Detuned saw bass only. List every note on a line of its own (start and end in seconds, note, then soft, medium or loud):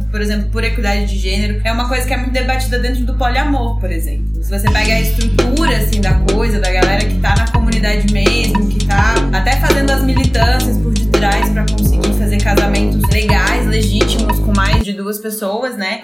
0.00 4.66 G#1 medium
4.67 5.74 F#1 medium
5.75 6.81 F#1 loud
6.83 7.35 F#1 loud
7.54 8.61 F#1 medium
8.62 9.69 F#1 loud
9.70 10.05 G#1 loud
10.06 10.41 A1 loud
10.42 11.48 G#1 medium
11.50 12.56 G#1 loud
12.57 13.10 G#1 loud
13.29 14.36 G#1 medium
14.37 14.81 G#1 loud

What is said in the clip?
por exemplo, por equidade de gênero, é uma coisa que é muito debatida dentro do poliamor, por exemplo. Se você pega a estrutura, assim, da coisa, da galera que tá na comunidade mesmo, que tá até fazendo as militâncias por detrás para conseguir fazer casamentos legais, legítimos, com mais de duas pessoas, né?